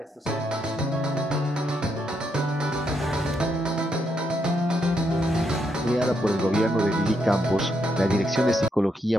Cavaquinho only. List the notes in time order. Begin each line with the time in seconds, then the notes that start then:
0.27 E4 A4 C#5 E5
0.52 E4 A4 C#5 E5
0.64 E4 A4 C#5 E5
0.92 A4 C#5 E5
1.04 E4 A4 C#5 E5
1.17 A4 C#5 E5
1.31 F#4 A4 C#5 D5
1.56 F#4 A4 C#5 D5
1.69 F#4 A4 C#5 D5
1.96 A4 C#5 D5
2.08 F#4 A4 C#5 D5
2.21 A4 C#5 D5
2.35 G4 A4 B4 D5
2.61 G4 A4 B4 D5
2.72 G4 A4 B4 D5
3.01 A4 B4 D5
3.12 G4 A4 B4 D5
3.25 A4 B4 D5
3.39 E4 A#4 C5 E5
3.65 E4 A#4 C5 E5
3.78 E4 A#4 C5 E5
4.06 A#4 C5 E5
4.17 E4 A#4 C5 E5
4.30 A#4 C5 E5
4.43 F4 G4 C5 F5
4.69 F4 G4 C5 F5
4.81 F4 G4 C5 F5
5.09 G4 C5 F5
5.21 F4 G4 C5 F5
5.35 G4 C5 F5
5.49 F#4 A4 C#5 D5
5.75 F#4 A4 C#5 D5
5.88 F#4 A4 C#5 D5
6.15 A4 C#5 D5
6.26 F#4 A4 C#5 D5
6.39 A4 C#5 D5
6.54 E4 G#4 B4 E5
6.79 E4 G#4 B4 E5
6.92 E4 G#4 B4 E5
7.20 G#4 B4 E5
7.32 E4 G#4 B4 E5
7.45 G#4 B4 E5
7.59 E4 G#4 B4 E5
7.84 E4 G#4 B4 E5
7.96 E4 G#4 B4 E5
8.23 G#4 B4 E5
8.35 E4 G#4 B4 E5
8.47 G#4 B4 E5
8.62 E4 A4 C#5 E5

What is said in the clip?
estos elementos. Creada por el gobierno de Lili Campos, la Dirección de Psicología